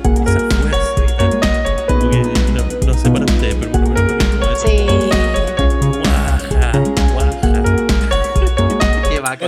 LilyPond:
<<
  \new Staff \with { instrumentName = "Grand piano" } { \time 4/4 \key fis \major \tempo 4 = 130 r8 ais'4 cis''4 cis''8 dis''8 cis''8 | b'4. r2 r8 | r8 ais'4 cis''4 cis''8 dis''8 cis''8 | cis''4. r2 r8 |
r8 ais'4 cis''4 cis''8 dis''8 cis''8 | }
  \new Staff \with { instrumentName = "Nylon-string guitar" } { \time 4/4 \key fis \major fis''16 ais'16 gis'16 fis'16 ais16 gis16 fis''16 ais'16 gis'16 fis'16 ais16 gis16 fis''16 ais'16 gis'16 fis'16 | dis''16 b'16 gis'16 dis'16 b16 gis16 dis''16 b'16 gis'16 dis'16 b16 gis16 dis''16 b'16 gis'16 dis'16 | fis''16 ais'16 gis'16 fis'16 ais16 gis16 fis''16 ais'16 gis'16 fis'16 ais16 gis16 fis''16 ais'16 gis'16 fis'16 | eis''16 cis''16 gis'16 eis'16 cis'16 gis16 eis''16 cis''16 gis'16 eis'16 cis'16 gis16 eis''16 cis''16 gis'16 eis'16 |
fis''16 ais'16 gis'16 fis'16 ais16 gis16 fis''16 ais'16 gis'16 fis'16 ais16 gis16 fis''16 ais'16 gis'16 fis'16 | }
  \new Staff \with { instrumentName = "Synth keys" } { \time 4/4 \key fis \major << { r1 | r1 | r1 | r2 r8 ais''8 gis''8 eis''8 |
r1 | } \\ { <ais fis' gis'>4 r4. <ais fis' ais'>4 r8 | <b dis' gis'>4 r4. <b dis' eis'>4 r8 | <ais fis' gis'>4 r4. <ais fis' gis'>4 r8 | <cis' eis' gis'>4 r4. <cis' eis' gis'>4 r8 |
<ais fis' gis'>4 r4. <ais fis' gis'>4 r8 | } >> }
  \new Staff \with { instrumentName = "Analog synth bass" } { \clef bass \time 4/4 \key fis \major fis,,16 r16 fis,16 r16 fis,,16 r16 fis,,16 r16 fis,,16 r16 fis,16 r16 fis,,16 r16 fis,,16 r16 | b,,16 r16 b,16 r16 b,,16 r16 b,,16 r16 b,,16 r16 b,16 r16 b,,16 r16 b,,16 r16 | fis,,16 r16 fis,16 r16 fis,,16 r16 fis,,16 r16 fis,,16 r16 fis,16 r16 fis,,16 r16 fis,,16 r16 | cis,16 r16 cis16 r16 cis,16 r16 cis,16 r16 cis,16 r16 cis16 r16 cis,16 r16 cis,16 r16 |
fis,,16 r16 fis,16 r16 fis,,16 r16 fis,,16 r16 fis,,16 r16 fis,16 r16 fis,,16 r16 fis,,16 r16 | }
  \new DrumStaff \with { instrumentName = "Drums" } \drummode { \time 4/4 <hh bd>16 hh16 hh16 hh16 <hh bd sn>16 hh16 hh16 hh16 <hh bd>16 hh16 hh16 hh16 <hh bd sn>16 hh16 hh16 hh16 | <hh bd>16 hh16 hh16 hh16 <hh bd sn>16 hh16 hh16 hh16 <hh bd>16 hh16 hh16 hh16 <hh bd sn>16 hh16 hh16 hh16 | <hh bd>16 hh16 hh16 hh16 <hh bd sn>16 hh16 hh16 hh16 <hh bd>16 hh16 hh16 hh16 <hh bd sn>16 hh16 hh16 hh16 | <hh bd>16 hh16 hh16 hh16 <hh bd sn>16 hh16 hh16 hh16 <hh bd>16 hh16 hh16 hh16 <hh bd sn>16 hh16 hh16 hh16 |
<hh bd>16 hh16 hh16 hh16 <hh bd sn>16 hh16 hh16 hh16 <hh bd>16 hh16 hh16 hh16 <hh bd sn>16 hh16 hh16 hh16 | }
>>